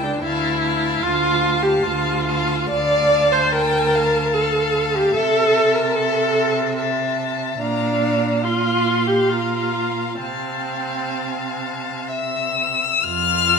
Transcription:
Already playing: cello C#2, violin G5 A5
0.04 viola D4
0.22 cello D2, viola E4, violin F5 A5
0.63 violin F5 A5
1.01 cello D2, viola F4
1.41 violin F5 A5
1.63 viola G4
1.83 cello D2, viola F4
2.27 violin F5 A5
2.70 cello D2, viola D5, violin F5 A5
3.32 viola C5
3.52 viola A#4, violin G5
3.95 violin F5
4.33 viola A4, violin F5
4.95 viola G4
5.14 cello C3, viola A4, violin E5 A5
5.75 viola A#4
5.95 viola A4, violin E5
6.78 violin E5 A5
7.59 cello A#2, viola D4, violin F5 A#5
8.04 violin A#5
8.43 viola F4, violin F5 C6
9.07 viola G4
9.29 viola F4, violin A#5
10.20 cello C3, viola C4, violin F5 A5
12.09 violin E5 E6
13.04 cello F2, viola F4, violin F6

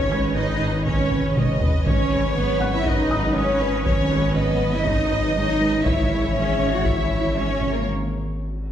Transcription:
Already playing: sub bass G#1, double bass section G#1, analog synth pad G#3 C#4 B4 C#5, cello section C#4, french horn section B4 C#5, viola section C#5, violin section C#5
0.11 analog synth bass G#3, violin section B4, felt piano G#6
0.35 analog synth bass G#2, cello section D#4, viola section B4, violin section C#5 D#5
0.60 analog synth bass G#2, violin section B4
0.85 analog synth bass G#2, cello section C#4, viola section C#5, violin section C#5, taiko
1.10 analog synth bass G#2, violin section B4, taiko mid
1.35 analog synth bass G#3, violin section C#5, viola section D#5, taiko mid
1.60 analog synth bass G#3, violin section B4, taiko low
1.84 sub bass G#1, double bass section G#1, analog synth bass G#2, analog synth pad F#3 C#4 B4 C#5, cello section C#4, french horn section B4 C#5, violin section C#5, viola section C#5, taiko
2.11 analog synth bass G#3, violin section B4
2.36 analog synth bass G#2, cello section B3, violin section B4 C#5
2.60 analog synth bass G#2, violin section B4, felt piano F#5 F#6
2.73 cello section E4, violin section E5
2.85 analog synth bass G#2, cello section D#4, viola section B4, violin section C#5 D#5, taiko
3.10 analog synth bass G#2, violin section B4, felt piano D#6
3.35 analog synth bass G#3, cello section C#4, viola section B4, violin section C#5
3.60 analog synth bass G#3, violin section B4
3.85 analog synth bass G#2, cello section C#4, violin section C#5, viola section C#5, taiko
4.10 analog synth bass G#3, violin section B4
4.35 analog synth bass G#2, cello section B3, violin section B4 C#5, viola section D#5
4.60 analog synth bass G#2, violin section B4
4.74 cello section E4, violin section E5
4.85 analog synth bass G#2, cello section D#4, violin section C#5 D#5, taiko
5.10 analog synth bass G#2, violin section B4
5.35 analog synth bass G#3, cello section D#4, violin section C#5 D#5
5.60 analog synth bass G#3, violin section B4
5.85 sub bass G#1, double bass section G#1, analog synth bass G#2, analog synth pad E3 C#4 G#4 C#5, cello section E4, viola section C#5, french horn section C#5 E5, violin section E5, taiko
6.11 analog synth bass G#3, violin section C#5
6.36 analog synth bass G#2, cello section C#4, violin section C#5 E5
6.61 analog synth bass G#2, violin section C#5
6.74 cello section F#4, violin section F#5
6.85 analog synth bass G#2, cello section E4, violin section E5, taiko
7.10 analog synth bass G#2, violin section C#5
7.35 analog synth bass G#3, cello section C#4, viola section C#5, violin section C#5 E5
7.61 analog synth bass G#3, violin section C#5, taiko mid
7.74 cello section A#3, violin section A#4
7.86 cymbal swell

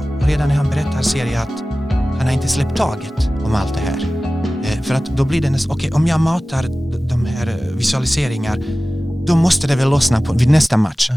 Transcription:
Already playing: fretless electric bass C#2, synth keys G#3 B3 C#4 E4, string machine G#4 E5 F#5 C#6
0.02 closed hi-hat
0.21 clean electric guitar G#3 C#4 F#4, kick, closed hi-hat
0.42 synth keys G#3 B3 C#4 G#4, closed hi-hat
0.63 fretless electric bass E2, muted clean electric guitar stroke, closed hi-hat
0.85 fretless electric bass E2, clean electric guitar G#3 C#4 F#4, closed hi-hat
1.05 synth keys G#3 B3 C#4 F#4, snare, closed hi-hat
1.27 fretless electric bass B1, muted clean electric guitar stroke, closed hi-hat
1.47 synth keys G#3 B3 C#4 F#4, muted clean electric guitar stroke, closed hi-hat
1.70 fretless electric bass C#2, closed hi-hat
1.90 fretless electric bass E1, synth keys G#3 B3 C#4 F#4, clean electric guitar G#3 C#4 F#4, kick, closed hi-hat
2.12 closed hi-hat
2.33 closed hi-hat
2.54 synth keys G#3 B3 C#4 F#4, closed hi-hat
2.76 snare, closed hi-hat
2.97 closed hi-hat
3.17 fretless electric bass C#2, synth keys G#3 B3 C#4 E4, muted clean electric guitar stroke, kick, closed hi-hat
3.40 closed hi-hat
3.59 clean electric guitar G#3 C#4 F#4, closed hi-hat
3.81 synth keys G#3 B3 C#4 G#4, closed hi-hat
4.01 fretless electric bass E2, muted clean electric guitar stroke, snare, closed hi-hat
4.23 fretless electric bass E2, clean electric guitar G#3 C#4 F#4, closed hi-hat
4.43 synth keys G#3 B3 C#4 F#4, snare, closed hi-hat
4.65 fretless electric bass B1, muted clean electric guitar stroke, closed hi-hat
4.85 synth keys G#3 B3 C#4 F#4, muted clean electric guitar stroke, closed hi-hat
5.08 fretless electric bass C#2, closed hi-hat
5.28 fretless electric bass F#1, synth keys G#3 A#3 C#4 E4, string machine E4 A#4 F#5 C#6
5.70 muted clean electric guitar stroke, closed hi-hat
5.92 synth keys G#3 A#3 C#4 E4, muted clean electric guitar stroke
6.12 muted clean electric guitar stroke, closed hi-hat
6.34 clean electric guitar A#3 E4 G#4
6.54 fretless electric bass E1, synth keys G#3 A#3 C#4 D#5, closed hi-hat
6.98 closed hi-hat
7.18 synth keys G#3 A#3 C#4 F#4
7.39 fretless electric bass F#2, muted clean electric guitar stroke, closed hi-hat
7.61 fretless electric bass F#2, muted clean electric guitar stroke
7.81 synth keys G#3 A#3 C#4 E4
8.04 fretless electric bass C#2, closed hi-hat
8.23 synth keys G#3 A#3 C#4 E4, clean electric guitar A#3 E4 F#4, closed hi-hat
8.46 fretless electric bass E1
8.66 fretless electric bass F#1, synth keys G#3 A#3 C#4 E4, closed hi-hat
9.08 muted clean electric guitar stroke, closed hi-hat
9.29 synth keys G#3 A#3 C#4 E4, muted clean electric guitar stroke, closed hi-hat
9.51 muted clean electric guitar stroke
9.72 clean electric guitar A#3 E4 F#4
9.92 fretless electric bass E1, synth keys G#3 A#3 C#4 D#5
10.35 closed hi-hat
10.57 synth keys G#3 A#3 C#4 F#4

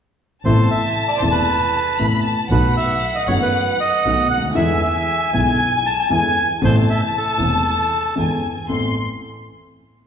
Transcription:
0.43 double bass A1, grand piano A1 A2 C3 A3 B3 E4, bandoneon C5, violin section A5
0.71 bandoneon E5
1.08 bandoneon D5
1.18 double bass E1, bandoneon C5
1.22 grand piano E1 E2 C3 A3 B3 E4
1.32 bandoneon B4
1.97 double bass A1, grand piano A1 A2 C3 A3 B3 E4, violin section B5
2.23 violin section A5
2.49 double bass B1, grand piano B1 B2 D#3 A3 B3 F#4, bandoneon B4, violin section F#5
2.77 bandoneon E5
3.15 bandoneon D#5
3.28 double bass F#1, grand piano F#1 F#2 D#3 A3 B3 F#4, bandoneon C#5
3.42 bandoneon B4
3.80 bandoneon D#5
4.04 double bass B1, grand piano B1 B2 D#3 A3 B3 F#4
4.30 double bass D2, bandoneon F#5
4.37 grand piano C#2
4.45 grand piano D2
4.50 grand piano D#2
4.55 grand piano E2 D3 E3 G#3 B3 E4, double bass E2, bandoneon E5, violin section G#5
4.83 bandoneon E5
5.33 double bass B1, grand piano B1 B2 D3 G#3 B3 E4, bandoneon G#5
5.58 bandoneon G#5
5.86 bandoneon A5
6.10 grand piano E2 D3 E3 G#3 B3 E4, double bass E2, bandoneon G#5
6.61 grand piano A1 A2 C3 A3 B3 E4, double bass A1, bandoneon C5, violin section A5
6.90 bandoneon E5
7.18 bandoneon A4
7.37 grand piano E1 E2 C3 A3 B3 E4, double bass E1
8.15 grand piano E2 D3 E3 G#3 B3 E4, double bass E2, violin section G#5
8.68 double bass A1, grand piano A1 B3 C4 A4, violin section C6

